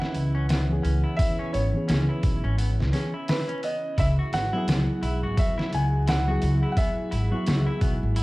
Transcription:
0.00 0.64 E3 medium
0.00 0.65 B3 medium
0.00 0.65 C#4 medium
0.00 3.93 C#4 medium
0.00 0.32 E4 medium
0.00 3.94 E4 medium
0.00 0.66 G#4 loud
0.00 3.93 B4 medium
0.00 1.22 F#5 loud
0.00 snare medium
0.14 0.82 C#2 medium
0.14 open hi-hat medium
0.35 0.47 C#4 loud
0.49 0.61 B3 medium
0.49 snare loud
0.49 open hi-hat medium
0.69 1.69 E3 medium
0.69 1.70 B3 medium
0.69 1.70 C#4 medium
0.69 1.71 G#4 medium
0.83 1.02 C#2 medium
0.83 1.02 C#4 medium
0.83 open hi-hat medium
1.04 1.37 E4 medium
1.17 1.54 E5 loud
1.17 kick loud
1.17 open hi-hat medium
1.39 1.52 C#4 loud
1.53 1.72 G#1 medium
1.53 1.65 B3 medium
1.53 2.89 C#5 medium
1.53 open hi-hat medium
1.73 2.89 E3 medium
1.73 2.90 B3 medium
1.73 2.91 C#4 medium
1.73 2.91 G#4 medium
1.88 2.07 C#2 medium
1.88 2.07 C#4 medium
1.88 snare loud
1.88 open hi-hat medium
2.09 2.42 E4 medium
2.23 2.42 B1 medium
2.23 kick medium
2.23 open hi-hat medium
2.44 2.81 G#1 medium
2.44 2.57 C#4 loud
2.58 2.70 B3 medium
2.58 open hi-hat medium
2.79 2.91 C#2 medium
2.79 snare soft
2.92 3.12 E3 medium
2.92 3.13 B3 medium
2.92 3.12 C#4 medium
2.92 3.13 C#4 medium
2.92 3.14 G#4 medium
2.92 snare soft
2.92 open hi-hat medium
3.14 3.47 E4 medium
3.28 3.61 B4 medium
3.28 snare loud
3.28 open hi-hat medium
3.48 3.61 C#4 loud
3.48 closed hi-hat soft
3.63 3.75 B3 medium
3.63 3.99 D#5 medium
3.63 open hi-hat medium
3.97 4.16 C#2 loud
3.97 8.22 E4 medium
3.97 4.16 E4 medium
3.97 8.22 G#4 medium
3.97 4.07 E5 loud
3.97 8.22 F#5 medium
3.97 kick loud
3.97 open hi-hat medium
4.19 4.51 F#4 medium
4.32 4.51 G#1 medium
4.32 5.41 F#5 loud
4.32 snare medium
4.32 open hi-hat medium
4.53 6.23 F#3 loud
4.53 6.23 B3 medium
4.53 4.66 E4 loud
4.53 6.24 E4 medium
4.57 6.25 G#4 loud
4.67 4.86 C#2 medium
4.67 4.79 B3 medium
4.67 snare loud
4.67 open hi-hat medium
5.02 5.21 B1 medium
5.02 5.21 E4 medium
5.02 open hi-hat medium
5.23 5.36 G#1 medium
5.23 5.56 F#4 medium
5.37 5.71 E5 loud
5.37 kick loud
5.37 open hi-hat medium
5.58 5.71 E4 medium
5.58 snare soft
5.73 6.39 C#2 medium
5.73 5.84 B3 medium
5.73 6.09 G#5 loud
5.73 open hi-hat medium
6.07 6.26 E4 medium
6.07 6.68 F#5 loud
6.07 snare loud
6.07 open hi-hat medium
6.27 7.27 F#3 medium
6.27 7.28 B3 medium
6.27 7.28 E4 medium
6.27 6.61 F#4 medium
6.27 7.29 G#4 medium
6.42 6.61 C#2 loud
6.42 open hi-hat medium
6.63 6.75 E4 medium
6.72 6.77 F#5 medium
6.77 6.89 B3 medium
6.77 8.22 E5 loud
6.77 kick loud
6.77 open hi-hat medium
7.11 7.30 G#1 loud
7.11 7.30 E4 medium
7.11 open hi-hat medium
7.31 8.22 F#3 medium
7.31 8.22 B3 medium
7.31 8.22 E4 medium
7.31 7.65 F#4 medium
7.35 8.22 G#4 medium
7.46 7.65 C#2 medium
7.46 snare loud
7.46 open hi-hat medium
7.66 7.80 E4 loud
7.81 8.00 B1 medium
7.81 7.93 B3 medium
7.81 kick medium
7.81 open hi-hat medium
8.03 8.22 G#1 medium
8.16 8.22 E4 medium
8.16 open hi-hat medium

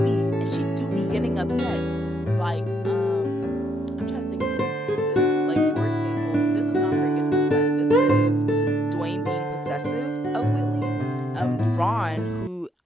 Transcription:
0.00 1.09 A2 medium
0.00 0.51 E3 medium
0.00 0.52 C#4 medium
0.00 0.32 G4 medium
0.32 2.30 A4 medium
0.51 1.67 E3 medium
0.51 1.49 C#4 medium
0.91 3.24 G3 medium
1.09 2.26 E2 medium
1.49 1.59 B3 medium
1.59 2.26 C#4 soft
1.68 2.24 E3 medium
2.26 3.43 A2 medium
2.26 2.65 G4 soft
2.66 2.84 G4 soft
2.85 4.00 A3 medium
2.85 4.57 G4 soft
3.24 4.57 C#4 soft
3.42 4.59 E2 medium
4.00 4.58 A3 medium
4.40 4.58 C5 loud
4.59 6.91 D3 medium
4.59 5.47 C5 loud
4.88 4.97 G#4 medium
4.98 5.15 A4 medium
5.16 5.55 D4 medium
5.16 6.14 F#4 loud
5.56 5.67 D#4 medium
5.76 6.93 A2 medium
5.76 7.32 E4 medium
6.17 6.33 D4 soft
6.34 7.50 D4 medium
6.74 7.31 F#4 medium
6.92 9.24 D3 medium
7.32 7.51 F#4 medium
7.50 8.66 D4 medium
7.50 7.67 A4 loud
7.90 8.08 C5 medium
8.08 9.25 A2 medium
8.08 8.25 C5 loud
8.48 9.84 A4 medium
8.67 9.23 D4 medium
9.25 11.58 D3 medium
9.25 9.65 C5 medium
9.66 9.84 C5 medium
9.84 11.56 D4 medium
9.84 10.80 C5 medium
10.24 11.57 F#4 medium
10.42 11.00 A2 medium
10.82 11.56 C5 medium
11.00 11.39 C3 medium
11.39 11.58 B2 medium
11.59 12.47 A2 medium
11.59 12.17 E4 soft
12.17 12.47 A3 medium
12.17 12.47 E4 soft

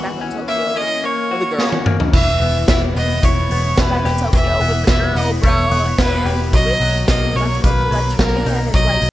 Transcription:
0.00 2.13 E3 medium
0.00 1.30 F#4 medium
0.21 0.75 C#4 medium
0.48 1.02 A#3 medium
0.48 0.78 E5 loud
0.76 1.58 C#4 medium
0.76 1.07 D#5 loud
1.04 1.85 A#3 medium
1.04 1.87 C#5 medium
1.31 2.19 F#4 medium
1.58 2.19 C#4 medium
1.58 snare medium
1.72 high tom medium
1.86 2.19 A#3 medium
1.86 mid tom medium
2.00 floor tom medium
2.13 2.36 E1 medium
2.13 4.32 E3 medium
2.13 2.66 E5 loud
2.13 kick loud
2.13 crash loud
2.40 2.63 E1 medium
2.40 2.96 B3 medium
2.40 open hi-hat medium
2.68 2.91 E1 loud
2.68 3.23 E4 medium
2.68 2.81 E5 medium
2.68 kick loud
2.68 snare loud
2.68 closed hi-hat medium
2.96 3.18 E1 loud
2.96 3.51 B3 medium
2.96 3.26 D#5 medium
2.96 open hi-hat medium
3.23 3.46 E1 loud
3.23 3.78 E4 medium
3.23 3.81 C#5 medium
3.23 kick medium
3.23 closed hi-hat medium
3.50 3.73 E1 loud
3.50 4.61 B3 medium
3.50 open hi-hat medium
3.77 4.01 E1 medium
3.77 4.88 E4 medium
3.77 4.20 B4 medium
3.77 kick medium
3.77 snare loud
3.77 closed hi-hat medium
4.05 4.28 E1 medium
4.05 6.24 G4 medium
4.05 open hi-hat medium
4.33 4.56 E1 medium
4.33 6.53 E3 medium
4.33 4.85 E5 loud
4.33 kick loud
4.33 closed hi-hat medium
4.60 4.83 E1 medium
4.60 5.15 B3 medium
4.60 open hi-hat medium
4.87 5.11 E1 loud
4.87 5.43 E4 medium
4.87 5.14 E5 medium
4.87 kick loud
4.87 snare loud
4.87 closed hi-hat medium
5.15 5.38 E1 medium
5.15 5.71 B3 medium
5.15 5.29 D#5 medium
5.15 open hi-hat medium
5.43 5.66 E1 loud
5.43 5.97 E4 medium
5.43 5.95 C#5 loud
5.43 kick loud
5.43 closed hi-hat medium
5.70 5.93 E1 loud
5.70 7.09 B3 medium
5.70 open hi-hat medium
5.98 6.21 E1 loud
5.98 6.59 E4 medium
5.98 6.38 B4 loud
5.98 kick medium
5.98 snare loud
5.98 closed hi-hat medium
6.25 6.53 E1 medium
6.25 6.59 G4 medium
6.25 open hi-hat medium
6.53 6.76 B1 loud
6.53 6.81 F#3 medium
6.53 7.05 D#5 loud
6.53 kick loud
6.53 closed hi-hat medium
6.80 7.03 B1 medium
6.80 7.36 F#3 medium
6.80 open hi-hat medium
7.08 7.31 B1 loud
7.08 7.63 A#3 medium
7.08 7.38 D#5 loud
7.08 kick loud
7.08 snare loud
7.08 closed hi-hat medium
7.35 7.58 B1 loud
7.35 7.90 F#3 medium
7.35 7.63 C#5 medium
7.35 open hi-hat medium
7.64 7.86 B1 loud
7.64 8.18 A#3 medium
7.64 8.15 B4 medium
7.64 kick loud
7.64 closed hi-hat medium
7.91 8.14 B1 loud
7.91 8.74 F#3 medium
7.91 open hi-hat medium
8.18 8.41 B1 loud
8.18 9.09 A#3 medium
8.18 8.57 A#4 loud
8.18 kick medium
8.18 snare loud
8.18 closed hi-hat medium
8.46 8.68 B1 medium
8.46 9.09 D#4 medium
8.46 open hi-hat medium
8.74 8.96 B1 loud
8.74 9.01 F#3 medium
8.74 9.09 D#5 loud
8.74 kick loud
8.74 closed hi-hat medium
9.02 9.09 B1 loud
9.02 9.09 F#3 medium
9.02 open hi-hat medium

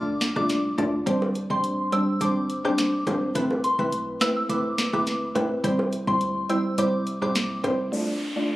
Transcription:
0.00 0.31 D2 loud
0.00 0.14 A3 loud
0.00 0.14 D4 medium
0.00 0.14 F4 medium
0.00 0.14 D5 loud
0.21 snare loud
0.21 closed hi-hat medium
0.36 0.74 C2 loud
0.36 0.75 A3 medium
0.36 0.75 D4 medium
0.36 0.75 F4 medium
0.36 0.75 D5 medium
0.36 0.48 D6 medium
0.36 kick medium
0.36 cross-stick medium
0.49 snare medium
0.49 closed hi-hat medium
0.78 1.04 D2 loud
0.78 1.04 A3 medium
0.78 1.05 D4 medium
0.78 1.05 F4 medium
0.78 1.05 D5 medium
0.78 closed hi-hat soft
0.78 high bongo medium
0.78 low bongo medium
1.06 1.46 G1 loud
1.06 1.28 G3 loud
1.06 1.28 C4 medium
1.06 1.29 D4 medium
1.06 1.29 C5 loud
1.06 kick loud
1.06 closed hi-hat medium
1.22 high bongo medium
1.35 closed hi-hat medium
1.50 1.88 A1 medium
1.50 1.71 G3 medium
1.50 1.71 C4 medium
1.50 1.71 D4 medium
1.50 1.72 C5 medium
1.50 1.63 C6 medium
1.50 kick medium
1.64 closed hi-hat medium
1.92 2.14 G3 medium
1.92 2.14 C4 medium
1.92 2.14 D4 medium
1.92 2.15 C5 medium
1.92 2.06 E6 medium
1.92 closed hi-hat medium
2.21 2.60 G1 loud
2.21 2.43 G3 medium
2.21 2.43 C4 medium
2.21 2.43 D4 medium
2.21 2.43 C5 loud
2.21 2.35 D6 medium
2.21 kick loud
2.21 closed hi-hat medium
2.50 closed hi-hat medium
2.65 3.02 F1 medium
2.65 3.04 G3 medium
2.65 3.04 C4 medium
2.65 3.04 D4 medium
2.65 3.04 C5 medium
2.65 2.77 D6 medium
2.65 cross-stick medium
2.78 snare loud
2.78 closed hi-hat medium
3.07 3.32 G1 medium
3.07 3.33 G3 medium
3.07 3.33 C4 medium
3.07 3.33 D4 medium
3.07 3.33 C5 medium
3.07 kick medium
3.07 closed hi-hat soft
3.07 high bongo medium
3.07 low bongo medium
3.35 3.75 A1 loud
3.35 3.57 A3 loud
3.35 3.57 C4 medium
3.35 3.57 E4 medium
3.35 3.57 B4 loud
3.35 kick loud
3.35 closed hi-hat medium
3.51 high bongo medium
3.64 3.78 C6 medium
3.64 closed hi-hat medium
3.79 4.17 B1 medium
3.79 4.00 A3 medium
3.79 4.00 C4 medium
3.79 4.00 E4 medium
3.79 4.00 B4 medium
3.79 kick medium
3.92 closed hi-hat medium
4.21 4.43 A3 medium
4.21 4.43 C4 medium
4.21 4.43 E4 medium
4.21 4.43 B4 medium
4.21 4.35 E6 medium
4.21 snare loud
4.21 closed hi-hat soft
4.36 4.48 E6 medium
4.49 4.89 A1 loud
4.49 4.71 A3 loud
4.49 4.72 C4 medium
4.49 4.72 E4 medium
4.49 4.72 B4 loud
4.49 4.63 D6 medium
4.49 kick medium
4.49 closed hi-hat medium
4.78 snare loud
4.78 closed hi-hat medium
4.93 5.31 G1 medium
4.93 5.32 A3 medium
4.93 5.32 C4 medium
4.93 5.32 E4 medium
4.93 5.32 B4 medium
4.93 5.05 D6 medium
4.93 kick medium
4.93 cross-stick medium
5.07 snare medium
5.07 closed hi-hat medium
5.35 5.61 A1 loud
5.35 5.62 A3 medium
5.35 5.62 C4 medium
5.35 5.62 E4 medium
5.35 5.62 B4 medium
5.35 closed hi-hat soft
5.35 high bongo medium
5.35 low bongo medium
5.64 6.03 C2 loud
5.64 5.86 G3 loud
5.64 5.86 C4 medium
5.64 5.86 E4 medium
5.64 5.86 C5 loud
5.64 kick loud
5.64 closed hi-hat medium
5.79 high bongo medium
5.93 closed hi-hat medium
6.07 6.45 D2 medium
6.07 6.29 G3 medium
6.07 6.29 C4 medium
6.07 6.29 E4 medium
6.07 6.29 C5 medium
6.07 6.20 C6 medium
6.07 kick medium
6.21 closed hi-hat medium
6.49 6.71 G3 medium
6.49 6.71 C4 medium
6.49 6.72 E4 medium
6.49 6.72 C5 medium
6.49 6.63 E6 medium
6.49 closed hi-hat soft
6.78 7.17 C2 loud
6.78 7.00 G3 loud
6.78 7.00 C4 medium
6.78 7.00 E4 medium
6.78 7.00 C5 loud
6.78 6.92 D6 medium
6.78 closed hi-hat medium
7.07 closed hi-hat medium
7.22 7.59 B1 medium
7.22 7.61 G3 medium
7.22 7.61 C4 medium
7.22 7.61 E4 medium
7.22 7.61 C5 medium
7.22 7.34 D6 medium
7.22 cross-stick medium
7.35 snare loud
7.35 closed hi-hat medium
7.64 7.90 C2 loud
7.64 7.90 G3 medium
7.64 7.90 C4 medium
7.64 7.90 E4 medium
7.64 7.91 C5 medium
7.64 closed hi-hat soft
7.64 high bongo medium
7.64 low bongo medium
7.92 8.14 A3 medium
7.92 8.14 D4 medium
7.92 8.14 F4 medium
7.92 8.14 D5 loud
7.92 downlifter medium
8.36 8.55 A3 medium
8.36 8.55 D4 medium
8.36 8.55 F4 medium
8.36 8.55 D5 medium

